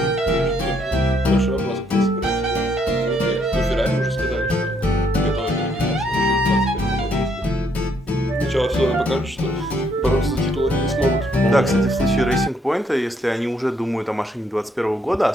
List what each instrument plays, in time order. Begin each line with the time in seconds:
Already playing: upright bass A#1, clarinet A#4, violin G5
0.17 violin E5
0.26 upright bass F1, steel-string acoustic guitar C#3 F3 A#3 F4 G4
0.50 violin F5
0.59 steel-string acoustic guitar C#3 F3 A#3 F4 G4, clarinet C#5
0.82 violin E5
0.91 upright bass C2, steel-string acoustic guitar C3 G3 A#3 E4 G4, clarinet C5
1.25 steel-string acoustic guitar C3 G3 A#3 E4 G4, clarinet A#4
1.56 upright bass G1, steel-string acoustic guitar C3 G3 A#3 E4 G4
1.89 steel-string acoustic guitar C3 G3 A#3 E4 G4, clarinet A4
2.22 upright bass A#1, steel-string acoustic guitar A#3 D4 F4 C5, clarinet A#4, violin G5
2.43 violin G5
2.55 steel-string acoustic guitar A#3 D4 F4 C5
2.77 violin E5
2.87 upright bass F1, steel-string acoustic guitar A#3 D4 F4 C5
3.10 violin D5
3.20 steel-string acoustic guitar A#3 D4 F4 C5
3.42 violin E5
3.52 upright bass F1, steel-string acoustic guitar F3 A3 E4 A4, clarinet C5
3.84 upright bass C2, steel-string acoustic guitar F3 A3 E4 A4
4.17 upright bass A#1, steel-string acoustic guitar F3 A3 E4 A4
4.49 upright bass A1, steel-string acoustic guitar F3 A3 E4 A4
4.82 upright bass G1, steel-string acoustic guitar D3 F3 B3 D4 G4, clarinet A4
5.14 steel-string acoustic guitar D3 F3 B3 D4 G4
5.19 violin D5
5.38 violin F5
5.47 upright bass A1, steel-string acoustic guitar D3 F3 B3 D4 G4
5.70 violin F5
5.79 upright bass B1, steel-string acoustic guitar D3 F3 B3 D4 G4
6.02 violin A#5
6.12 upright bass C2, steel-string acoustic guitar C3 G3 A#3 E4 G4, clarinet G4
6.45 steel-string acoustic guitar C3 G3 A#3 E4 G4, clarinet E4
6.66 violin G#5
6.77 upright bass G1, steel-string acoustic guitar C3 G3 A#3 E4 G4, violin G5
6.98 violin F5
7.11 steel-string acoustic guitar C3 G3 A#3 E4 G4, violin E5
7.42 upright bass F1, steel-string acoustic guitar F3 A3 E4 A4
7.75 steel-string acoustic guitar F3 A3 E4 A4
8.07 upright bass C2, steel-string acoustic guitar F3 A3 E4 A4
8.29 clarinet D5
8.40 steel-string acoustic guitar F3 A3 E4 A4, clarinet C#5
8.60 clarinet C5
8.72 upright bass D2, steel-string acoustic guitar D3 F3 C4 D4 A4, clarinet D5
8.94 clarinet F5
9.06 steel-string acoustic guitar D3 F3 C4 D4 A4
9.37 upright bass A1, steel-string acoustic guitar D3 F3 C4 D4 A4, clarinet F4
9.59 clarinet E4
9.70 steel-string acoustic guitar D3 F3 C4 D4 A4, clarinet G4
9.90 clarinet A4
10.03 upright bass G1, steel-string acoustic guitar D3 F3 B3 D4 G4, clarinet B4
10.23 clarinet D4
10.35 upright bass G1, steel-string acoustic guitar D3 F3 B3 D4 G4, clarinet F4
10.55 clarinet A4
10.67 upright bass A1, steel-string acoustic guitar D3 F3 B3 D4, clarinet B4
10.71 steel-string acoustic guitar G4
10.89 clarinet D5
11.00 upright bass B1, steel-string acoustic guitar D3 F3 B3 D4 G4, clarinet E5
11.20 clarinet C#5
11.33 upright bass C2, steel-string acoustic guitar C3 G3 A#3 E4 G4, clarinet D5
11.54 clarinet G4
11.67 steel-string acoustic guitar C3 G3 A#3 E4 G4, clarinet A#4
11.86 clarinet D5
11.98 upright bass G1, steel-string acoustic guitar C3 G3 A#3 E4 G4, clarinet E5
12.18 clarinet F5
12.31 steel-string acoustic guitar C3 G3 A#3 E4 G4, clarinet G5